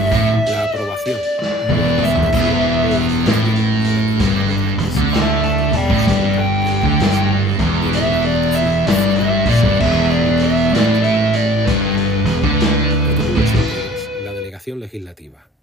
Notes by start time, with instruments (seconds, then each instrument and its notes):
Already playing: distorted electric guitar G2, lead electric guitar E5
0.11 fingered electric bass A1, distorted electric guitar A2, kick, closed hi-hat
0.46 closed hi-hat
0.75 lead electric guitar D5, closed hi-hat
1.06 closed hi-hat
1.23 closed hi-hat
1.39 lead electric guitar D5, snare
1.68 fingered electric bass E1, distorted electric guitar E2, high tom
1.73 lead electric guitar D5
1.98 mid tom
2.04 lead electric guitar E5
2.15 fingered electric bass E1, distorted electric guitar E2, floor tom
2.32 fingered electric bass E1, distorted electric guitar E2, kick, crash
2.64 snare
2.91 closed hi-hat
3.09 closed hi-hat
3.26 fingered electric bass A1, distorted electric guitar A2, snare, closed hi-hat
3.56 closed hi-hat
3.84 closed hi-hat
4.20 fingered electric bass G1, distorted electric guitar G2, kick, closed hi-hat
4.50 closed hi-hat
4.78 fingered electric bass E1, distorted electric guitar E2, closed hi-hat
4.95 fingered electric bass D2, distorted electric guitar D3, kick
5.13 lead electric guitar E5 A5, snare, closed hi-hat
5.43 lead electric guitar E5 A5, closed hi-hat
5.71 fingered electric bass E1, distorted electric guitar E2, closed hi-hat
5.76 lead electric guitar D5 G5
5.89 fingered electric bass A1, distorted electric guitar A2, kick
6.07 fingered electric bass G1, distorted electric guitar G2, lead electric guitar D5 G5, kick, closed hi-hat
6.39 lead electric guitar G5
6.67 closed hi-hat
6.83 fingered electric bass D2, distorted electric guitar D3, kick
7.00 fingered electric bass G1, distorted electric guitar G2, snare, closed hi-hat
7.59 fingered electric bass E1, distorted electric guitar E2, kick, closed hi-hat
7.93 lead electric guitar E5, closed hi-hat
8.23 lead electric guitar D5, closed hi-hat
8.52 lead electric guitar E5, closed hi-hat
8.70 closed hi-hat
8.87 fingered electric bass G1, distorted electric guitar G2, lead electric guitar D5, snare, closed hi-hat
9.16 lead electric guitar E5, closed hi-hat
9.45 fingered electric bass A#1, distorted electric guitar A#2, lead electric guitar D5, kick, closed hi-hat
9.63 fingered electric bass G1, distorted electric guitar G2, kick
9.80 fingered electric bass E1, distorted electric guitar E2, lead electric guitar E5, kick, crash
10.11 lead electric guitar D5
10.39 closed hi-hat
10.43 lead electric guitar E5
10.57 closed hi-hat
10.73 fingered electric bass A1, distorted electric guitar A2, lead electric guitar D5, snare, closed hi-hat
11.03 lead electric guitar E5, closed hi-hat
11.33 lead electric guitar D5, closed hi-hat
11.65 fingered electric bass G1, distorted electric guitar G2, lead electric guitar B4, kick, closed hi-hat
11.97 closed hi-hat
12.24 fingered electric bass E1, distorted electric guitar E2, closed hi-hat
12.43 fingered electric bass D2, distorted electric guitar D3, kick
12.61 snare, closed hi-hat
12.90 closed hi-hat
13.17 fingered electric bass E1, distorted electric guitar E2, closed hi-hat
13.36 fingered electric bass A1, distorted electric guitar A2, kick
13.55 kick, crash